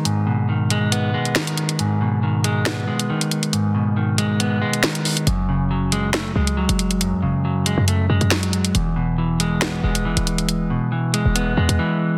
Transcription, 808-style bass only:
X:1
M:4/4
L:1/16
Q:1/4=138
K:G#m
V:1 name="808-style bass" clef=bass
z16 | z16 | z16 | F,,,8- F,,,2 C,,3 F,,,3- |
F,,, F,, F,,, z4 F,,3 F,, F,,4- F,, | E,,,8 G,,, E,,, E,,,3 D,,,3- | D,,,3 z4 E,,,2 F,,, E,, E,, z4 |]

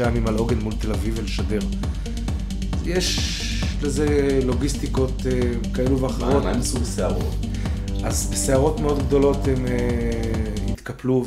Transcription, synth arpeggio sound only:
X:1
M:4/4
L:1/16
Q:1/4=134
K:Gm
V:1 name="Synth arpeggio sound" clef=bass
G, G, G, G, B, F, B, B, G, G, G, G, G, G, G, G, | B, F, B, B, G, G, G, G, G, G, G, G, B, F, B, B, | G, G, G, G, G, G, G, G, B, F, B, B, G, G, G, G, | G, G, G, G, B, F, B, B, G, G, G, G, G, G, G, G, |
B, F, B, B, G, G, G, G, G, G, G, G, B, F, B, B, | G, G, G, G, G, G, G, G, B, F, B, B, G, G, G, G, |]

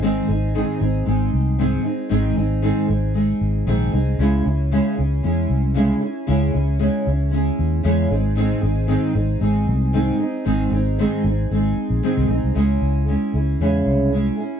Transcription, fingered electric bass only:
X:1
M:4/4
L:1/16
Q:"Swing 16ths" 1/4=115
K:Ab
V:1 name="Fingered electric bass" clef=bass
A,,,2 A,,,3 z A,,,2 A,,,2 C,,4 z2 | A,,,2 A,,,3 z A,,,4 A,,,2 B,,,2 C,,2 | D,,2 D,,3 z D,,2 _F,,2 C,,4 z2 | D,,2 D,,3 z D,,4 E,,2 _F,,2 A,,,2- |
A,,,2 A,,,3 z A,,,2 A,,,2 C,,4 z2 | A,,,2 A,,,3 z A,,,2 A,,,2 z B,,, z C,, B,,, C,, | D,,2 D,,3 z D,,2 _F,,2 C,,4 z2 |]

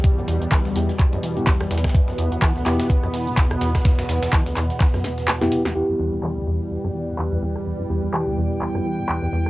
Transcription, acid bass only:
X:1
M:4/4
L:1/16
Q:"Swing 16ths" 1/4=126
K:Em
V:1 name="Acid bass" clef=bass
E,, F,, E,, E,, E, D,, E,, F,, E,, F,, E, E,, E,, E,, E,, G,, | E,, F,, E,, E,, E, D,, E,, F,, E,, F,, E, E,, E,, E,, E,, G,, | E,, F,, E,, E,, E, D,, E,, F,, E,, F,, E, G,, E,, F,, E, E,, | E,, F,, E,, E,, E, D,, E,, F,, E,, F,, E, E,, E,, E,, E,, G,, |
E,, F,, E,, E,, E, D,, E,, F,, E,, F,, E, E,, E,, E,, E,, G,, |]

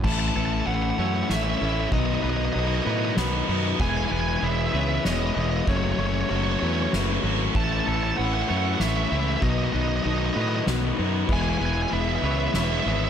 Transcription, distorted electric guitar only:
X:1
M:3/4
L:1/8
Q:1/4=96
K:Alyd
V:1 name="Distorted electric guitar"
[A,,E,A,CE] [A,,E,A,CE] [A,,E,A,CE] [A,,E,A,CE] [A,,E,A,CE] [A,,E,A,CE] | [B,,D,F,B,D] [B,,D,F,B,D] [B,,D,F,B,D] [B,,D,F,B,D] [B,,D,F,B,D] [B,,D,F,B,D] | [E,G,B,E] [E,G,B,E] [E,G,B,E] [E,G,B,E] [E,G,B,E] [E,G,B,E] | [F,A,CF] [F,A,CF] [F,A,CF] [F,A,CF] [F,A,CF] [F,A,CF] |
[A,,E,A,CE] [A,,E,A,CE] [A,,E,A,CE] [A,,E,A,CE] [A,,E,A,CE] [A,,E,A,CE] | [B,,D,F,B,D] [B,,D,F,B,D] [B,,D,F,B,D] [B,,D,F,B,D] [B,,D,F,B,D] [B,,D,F,B,D] | [E,G,B,E] [E,G,B,E] [E,G,B,E] [E,G,B,E] [E,G,B,E] [E,G,B,E] |]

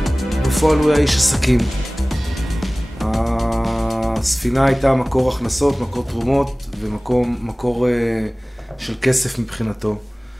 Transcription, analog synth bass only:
X:1
M:4/4
L:1/16
Q:1/4=117
K:Amix
V:1 name="Analog synth bass" clef=bass
=C,, C,, C,, C,, C,, C,, z C,, C,, C,, G,,, G,,, C,, G,,, z C,, | A,,, E,, A,,, A,,, A,,, A,,, z A,,, A,,, A,,, A,,, A,,, A,,, A,,, z A,,, | A,,, A,,, A,,, A,,, A,,, A,,, z A,,, A,,, A,,, A,,, E,, F,, F,, z F,, | E,,, B,,, E,,, E,,, E,,, E,,, z E,,, E,,, E,,, E,,, E,,, E,,, E,,, z E,,, |
=C,, C,, C,, C,, C,, C,, z C,, A,, A,, A,, A,, C,, C,, z C,, |]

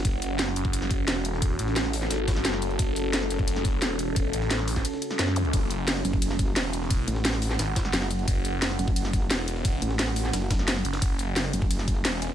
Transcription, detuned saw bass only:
X:1
M:4/4
L:1/8
Q:1/4=175
K:F#m
V:1 name="Detuned saw bass" clef=bass
F,,,3 F,,,3 E,,,2- | E,,, A,,,3 G,,,2 F,,,2 | F,,,3 F,,,3 E,,,2- | E,,, A,,,3 z2 F,,2 |
F,,,3 z3 E,,,2- | E,,, z3 G,,,2 z2 | F,,,3 z3 E,,,2- | E,,, z6 F,,, |
F,,,3 z3 E,,,2 |]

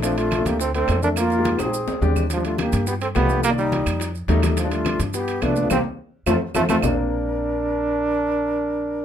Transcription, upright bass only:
X:1
M:4/4
L:1/8
Q:1/4=212
K:Bb
V:1 name="Upright bass" clef=bass
B,,,3 D,,3 F,,2- | F,,3 B,,,2 D,, E,,2- | E,,3 G,,3 C,,2- | C,,3 F,,3 E,,2- |
E,,3 G,,3 C,,2 | C,, z3 F,, z F,, F,, | B,,,8- | B,,,8 |]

